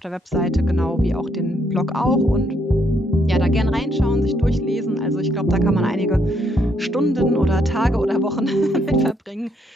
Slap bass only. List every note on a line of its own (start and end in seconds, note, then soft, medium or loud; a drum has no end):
0.34 muted slap bass stroke soft
0.56 0.82 D#2 medium
0.99 1.12 A#1 medium
2.05 muted slap bass stroke soft
2.27 2.40 G#1 medium
2.70 2.96 G#1 medium
3.13 3.56 D#2 medium
3.56 3.69 C2 medium
3.77 muted slap bass stroke soft
3.99 4.25 C2 medium
4.42 4.55 G1 medium
5.48 5.62 A#1 medium
5.70 5.83 A#2 medium
6.14 6.26 G#1 medium
6.56 6.69 A#1 medium
7.20 muted slap bass stroke soft
7.42 7.68 D#2 medium
7.85 7.98 A#1 medium
8.91 muted slap bass stroke soft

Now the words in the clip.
der Webseite, genau wie auch den Blog auch. Und ja, da gern reinschauen, sich durchlesen. Also ich glaube, da kann man einige Stunden oder Tage oder Wochen mit verbringen,